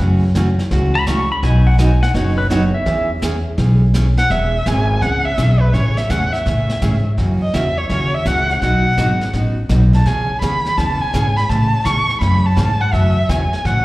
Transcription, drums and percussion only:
0.35 kick soft
0.35 snare medium
0.35 hi-hat pedal medium
0.59 snare soft
0.71 brush sweep medium
0.71 kick soft
0.71 snare medium
1.07 kick soft
1.07 snare medium
1.07 hi-hat pedal medium
1.43 brush sweep soft
1.43 kick soft
1.43 snare medium
1.79 kick soft
1.79 snare medium
1.79 hi-hat pedal medium
2.03 snare soft
2.14 brush sweep medium
2.14 kick soft
2.14 snare medium
2.50 kick soft
2.50 snare medium
2.50 hi-hat pedal medium
2.86 brush sweep soft
2.86 kick soft
2.86 snare soft
3.22 kick soft
3.22 snare medium
3.22 hi-hat pedal medium
3.58 brush sweep medium
3.58 kick soft
3.58 snare medium
3.94 kick soft
3.94 snare medium
3.94 hi-hat pedal medium
4.17 snare soft
4.30 brush sweep soft
4.30 kick soft
4.30 snare soft
4.66 kick soft
4.66 snare medium
4.66 hi-hat pedal medium
5.02 brush sweep medium
5.02 kick soft
5.02 snare medium
5.38 kick soft
5.38 snare medium
5.38 hi-hat pedal medium
5.74 brush sweep soft
5.74 kick soft
5.74 snare soft
5.97 snare soft
6.10 kick soft
6.10 snare medium
6.10 hi-hat pedal medium
6.34 snare soft
6.46 brush sweep medium
6.46 kick soft
6.46 snare soft
6.70 snare medium
6.82 kick soft
6.82 snare medium
6.82 hi-hat pedal medium
7.18 brush sweep soft
7.18 kick soft
7.18 snare soft
7.54 kick soft
7.54 snare medium
7.54 hi-hat pedal medium
7.90 brush sweep medium
7.90 kick soft
7.90 snare soft
8.26 kick soft
8.26 snare medium
8.26 hi-hat pedal medium
8.49 snare soft
8.62 brush sweep soft
8.62 kick soft
8.62 snare soft
8.98 kick soft
8.98 snare medium
8.98 hi-hat pedal medium
9.21 snare soft
9.33 brush sweep soft
9.33 kick soft
9.33 snare soft
9.69 kick soft
9.69 snare medium
9.69 hi-hat pedal medium
9.93 snare soft
10.06 brush sweep soft
10.06 kick soft
10.06 snare soft
10.42 kick soft
10.42 snare medium
10.42 hi-hat pedal soft
10.65 snare soft
10.78 brush sweep medium
10.78 kick soft
10.78 snare soft
11.14 kick soft
11.14 snare medium
11.14 hi-hat pedal medium
11.37 snare soft
11.49 brush sweep soft
11.49 kick soft
11.49 snare soft
11.85 kick soft
11.85 snare medium
11.85 hi-hat pedal soft
12.09 snare soft
12.21 brush sweep medium
12.21 kick soft
12.21 snare soft
12.57 kick soft
12.57 snare medium
12.57 hi-hat pedal medium
12.93 brush sweep soft
12.93 kick soft
12.93 snare soft
13.29 kick soft
13.29 snare medium
13.29 hi-hat pedal medium
13.53 snare soft
13.65 brush sweep medium
13.65 kick soft
13.65 snare soft

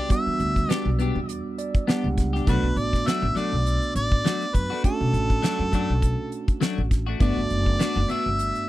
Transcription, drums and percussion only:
0.10 kick loud
0.10 closed hi-hat medium
0.40 closed hi-hat medium
0.56 kick medium
0.56 closed hi-hat soft
0.70 snare loud
0.70 closed hi-hat medium
0.99 closed hi-hat medium
1.29 closed hi-hat medium
1.58 closed hi-hat medium
1.75 kick medium
1.75 closed hi-hat soft
1.88 snare loud
1.88 closed hi-hat medium
2.18 kick medium
2.18 snare soft
2.18 closed hi-hat medium
2.35 snare soft
2.47 kick medium
2.47 closed hi-hat medium
2.77 closed hi-hat soft
2.93 kick medium
2.93 snare soft
3.07 snare loud
3.07 closed hi-hat medium
3.37 closed hi-hat medium
3.66 closed hi-hat medium
3.82 closed hi-hat soft
3.96 closed hi-hat medium
4.12 kick medium
4.25 snare loud
4.25 closed hi-hat medium
4.41 closed hi-hat soft
4.55 kick medium
4.55 closed hi-hat medium
4.84 kick medium
4.84 closed hi-hat medium
5.14 closed hi-hat medium
5.30 kick medium
5.30 closed hi-hat soft
5.43 snare medium
5.43 closed hi-hat medium
5.73 kick medium
5.73 closed hi-hat medium
6.02 kick medium
6.02 closed hi-hat medium
6.32 closed hi-hat medium
6.48 kick medium
6.48 closed hi-hat soft
6.61 snare loud
6.61 closed hi-hat medium
6.91 kick medium
6.91 snare soft
6.91 closed hi-hat medium
7.20 kick loud
7.20 closed hi-hat medium
7.50 closed hi-hat medium
7.66 kick medium
7.80 snare loud
7.80 closed hi-hat medium
8.09 closed hi-hat medium
8.39 closed hi-hat medium
8.55 closed hi-hat soft

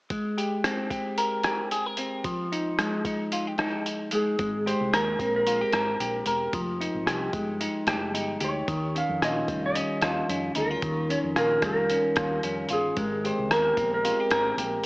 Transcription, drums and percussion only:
0.10 kick medium
0.10 closed hi-hat medium
0.38 closed hi-hat soft
0.64 cross-stick medium
0.64 closed hi-hat medium
0.90 kick medium
0.90 closed hi-hat medium
1.18 closed hi-hat medium
1.43 cross-stick medium
1.43 closed hi-hat soft
1.71 closed hi-hat medium
1.97 closed hi-hat medium
2.24 kick medium
2.24 closed hi-hat medium
2.53 closed hi-hat soft
2.79 cross-stick medium
2.79 closed hi-hat medium
3.05 kick medium
3.05 closed hi-hat medium
3.32 closed hi-hat medium
3.58 cross-stick medium
3.58 closed hi-hat soft
3.86 closed hi-hat medium
4.11 closed hi-hat medium
4.39 kick medium
4.39 closed hi-hat medium
4.67 closed hi-hat soft
4.93 cross-stick medium
4.93 closed hi-hat medium
5.19 kick medium
5.19 closed hi-hat medium
5.47 closed hi-hat medium
5.73 cross-stick medium
5.73 closed hi-hat soft
6.00 closed hi-hat medium
6.26 closed hi-hat medium
6.53 kick medium
6.53 closed hi-hat medium
6.82 closed hi-hat soft
7.07 cross-stick medium
7.07 closed hi-hat medium
7.33 kick medium
7.33 closed hi-hat medium
7.61 closed hi-hat medium
7.87 cross-stick medium
7.87 closed hi-hat soft
8.15 closed hi-hat medium
8.40 closed hi-hat medium
8.68 kick medium
8.68 closed hi-hat medium
8.96 closed hi-hat soft
9.22 cross-stick medium
9.22 closed hi-hat medium
9.48 kick medium
9.48 closed hi-hat medium
9.75 closed hi-hat medium
10.01 cross-stick medium
10.01 closed hi-hat soft
10.29 closed hi-hat medium
10.55 closed hi-hat medium
10.82 kick loud
10.82 closed hi-hat medium
11.10 closed hi-hat soft
11.36 cross-stick medium
11.36 closed hi-hat medium
11.62 kick medium
11.62 cross-stick medium
11.62 closed hi-hat medium
11.90 closed hi-hat medium
12.16 kick medium
12.16 cross-stick medium
12.16 closed hi-hat soft
12.43 closed hi-hat medium
12.69 closed hi-hat medium
12.96 kick medium
12.96 closed hi-hat medium
13.25 closed hi-hat soft
13.51 cross-stick medium
13.51 closed hi-hat medium
13.77 kick medium
13.77 closed hi-hat medium
14.05 closed hi-hat medium
14.30 cross-stick loud
14.30 closed hi-hat soft
14.58 closed hi-hat medium

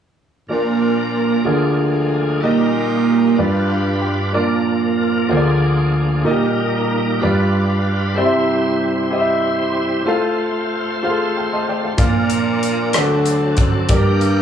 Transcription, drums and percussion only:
11.98 kick medium
11.98 closed hi-hat medium
12.30 closed hi-hat soft
12.63 closed hi-hat soft
12.93 cross-stick medium
12.93 closed hi-hat medium
13.26 closed hi-hat soft
13.57 kick medium
13.57 closed hi-hat soft
13.89 kick medium
13.89 closed hi-hat medium
14.21 closed hi-hat soft

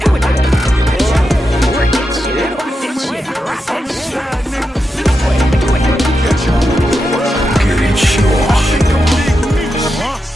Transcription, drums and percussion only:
0.06 kick loud
0.06 closed hi-hat medium
0.37 closed hi-hat medium
0.53 kick medium
0.68 closed hi-hat medium
0.99 snare loud
0.99 closed hi-hat soft
1.15 kick medium
1.31 kick loud
1.31 closed hi-hat medium
1.62 snare medium
1.62 closed hi-hat soft
1.93 cross-stick medium
1.93 snare loud
1.93 closed hi-hat medium
2.24 closed hi-hat soft
5.06 kick loud
5.06 closed hi-hat medium
5.06 crash loud
5.53 kick medium
5.68 cross-stick medium
5.68 closed hi-hat medium
6.00 snare loud
6.31 kick loud
6.31 closed hi-hat medium
6.62 snare medium
6.77 kick medium
6.93 cross-stick medium
6.93 snare loud
6.93 closed hi-hat medium
7.56 kick loud
7.56 closed hi-hat medium
8.03 kick medium
8.18 cross-stick medium
8.18 closed hi-hat medium
8.49 kick medium
8.81 kick loud
8.81 closed hi-hat medium
9.12 snare loud
9.27 kick medium
9.43 cross-stick medium
9.43 closed hi-hat medium

